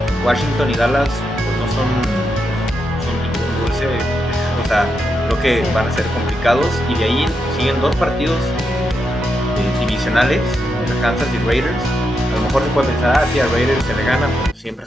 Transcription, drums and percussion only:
0.08 kick, closed hi-hat
0.41 closed hi-hat
0.73 snare, closed hi-hat
1.06 kick, closed hi-hat
1.38 closed hi-hat
1.71 closed hi-hat
2.03 kick, snare, closed hi-hat
2.36 closed hi-hat
2.68 kick, closed hi-hat
3.02 closed hi-hat
3.34 snare, closed hi-hat
3.67 kick, closed hi-hat
4.00 closed hi-hat
4.33 closed hi-hat
4.65 kick, snare, closed hi-hat
4.98 closed hi-hat
5.31 kick, closed hi-hat
5.64 closed hi-hat
5.97 snare, closed hi-hat
6.29 kick, closed hi-hat
6.63 closed hi-hat
6.95 closed hi-hat
7.27 kick, snare, closed hi-hat
7.60 closed hi-hat
7.93 kick, closed hi-hat
8.26 closed hi-hat
8.59 snare, closed hi-hat
8.91 kick, closed hi-hat
9.23 closed hi-hat
9.56 closed hi-hat
9.73 snare
9.88 kick, snare, closed hi-hat
10.21 closed hi-hat
10.54 kick, closed hi-hat
10.87 closed hi-hat
11.20 snare, closed hi-hat
11.52 kick, closed hi-hat
11.85 closed hi-hat
12.17 closed hi-hat
12.35 snare
12.50 kick, snare, closed hi-hat
12.83 closed hi-hat
13.15 kick, crash
13.49 open hi-hat
13.80 kick, snare, open hi-hat
14.13 open hi-hat
14.46 kick, open hi-hat

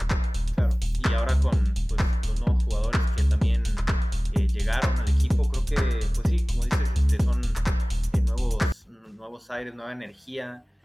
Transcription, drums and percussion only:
0.00 closed hi-hat
0.10 kick, clap
0.24 closed hi-hat
0.34 open hi-hat
0.48 closed hi-hat
0.58 kick
0.71 closed hi-hat
0.82 open hi-hat
0.95 closed hi-hat
1.05 kick, clap
1.18 closed hi-hat
1.29 open hi-hat
1.42 closed hi-hat
1.52 kick, open hi-hat
1.66 closed hi-hat
1.76 open hi-hat
1.89 closed hi-hat
1.99 kick, clap
2.13 closed hi-hat
2.23 open hi-hat
2.36 closed hi-hat
2.47 kick
2.60 closed hi-hat
2.71 open hi-hat
2.84 closed hi-hat
2.94 kick, clap
3.07 closed hi-hat
3.18 open hi-hat
3.31 closed hi-hat
3.41 kick, open hi-hat
3.55 closed hi-hat
3.65 open hi-hat
3.78 clap, closed hi-hat
3.88 kick, clap
4.02 closed hi-hat
4.12 open hi-hat
4.25 closed hi-hat
4.36 kick, shaker
4.49 closed hi-hat, shaker
4.60 open hi-hat
4.73 closed hi-hat, shaker
4.83 kick, clap, shaker
4.96 closed hi-hat, shaker
5.07 open hi-hat
5.20 closed hi-hat, shaker
5.30 kick, open hi-hat, shaker
5.44 closed hi-hat, shaker
5.54 open hi-hat
5.67 closed hi-hat, shaker
5.77 kick, clap, shaker
5.91 closed hi-hat, shaker
6.01 open hi-hat
6.14 closed hi-hat, shaker
6.25 kick, shaker
6.38 closed hi-hat, shaker
6.49 open hi-hat
6.62 closed hi-hat, shaker
6.72 kick, clap, shaker
6.85 closed hi-hat, shaker
6.96 open hi-hat
7.09 closed hi-hat, shaker
7.19 kick, open hi-hat, shaker
7.33 closed hi-hat, shaker
7.43 open hi-hat
7.56 clap, closed hi-hat, shaker
7.66 kick, clap, shaker
7.80 closed hi-hat, shaker
7.90 open hi-hat
8.03 closed hi-hat, shaker
8.14 kick, shaker
8.27 closed hi-hat, shaker
8.38 open hi-hat
8.51 closed hi-hat, shaker
8.61 kick, clap, shaker

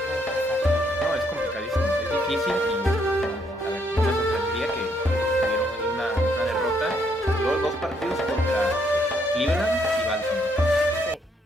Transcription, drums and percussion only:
0.27 tombak tek
0.65 tombak dum
1.02 tombak tek
1.39 tombak ka
1.76 tombak dum
2.13 tombak ka
2.50 tombak tek
2.86 tombak dum
3.23 tombak tek
3.60 tombak ka
3.97 tombak dum
4.34 tombak ka
4.69 tombak tek
5.05 tombak dum
5.43 tombak tek
5.80 tombak ka
6.17 tombak dum
6.53 tombak ka
6.91 tombak tek
7.27 tombak dum
7.65 tombak tek
7.74 tombak ka
7.82 tombak tek
7.91 tombak ka
8.02 tombak tek
8.11 tombak ka
8.19 tombak tek
8.28 tombak ka
8.38 tombak dum
8.75 tombak ka
9.11 tombak tek
9.48 tombak dum
9.85 tombak tek
10.21 tombak ka
10.58 tombak dum
10.96 tombak ka

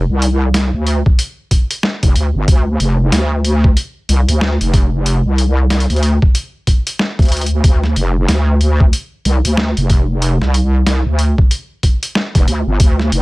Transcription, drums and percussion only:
0.22 closed hi-hat
0.54 snare, closed hi-hat
0.87 closed hi-hat
1.06 kick
1.19 closed hi-hat
1.51 kick, closed hi-hat
1.71 closed hi-hat
1.83 snare
2.03 kick, closed hi-hat
2.16 closed hi-hat
2.48 kick, closed hi-hat
2.80 closed hi-hat
3.12 snare, closed hi-hat
3.45 closed hi-hat
3.64 kick
3.77 closed hi-hat
4.09 closed hi-hat
4.29 closed hi-hat
4.41 snare
4.61 closed hi-hat
4.74 kick, closed hi-hat
5.06 closed hi-hat
5.38 closed hi-hat
5.70 snare, closed hi-hat
5.80 closed hi-hat
5.90 closed hi-hat
5.96 closed hi-hat
6.03 closed hi-hat
6.22 kick
6.35 closed hi-hat
6.67 kick, closed hi-hat
6.87 closed hi-hat
6.99 snare
7.19 kick, closed hi-hat
7.22 closed hi-hat
7.25 closed hi-hat
7.29 closed hi-hat
7.32 closed hi-hat
7.37 closed hi-hat
7.41 closed hi-hat
7.46 closed hi-hat
7.64 kick, closed hi-hat
7.84 snare
7.96 closed hi-hat
8.28 snare, closed hi-hat
8.61 closed hi-hat
8.80 kick
8.93 closed hi-hat
9.25 closed hi-hat
9.45 closed hi-hat
9.57 snare
9.77 closed hi-hat
9.90 kick, closed hi-hat
10.22 closed hi-hat
10.42 snare
10.54 closed hi-hat
10.87 snare, closed hi-hat
11.19 closed hi-hat
11.38 kick
11.51 closed hi-hat
11.83 kick, closed hi-hat
12.03 closed hi-hat
12.15 snare
12.35 kick, snare, closed hi-hat
12.48 closed hi-hat
12.80 kick, closed hi-hat
12.99 snare
13.12 closed hi-hat

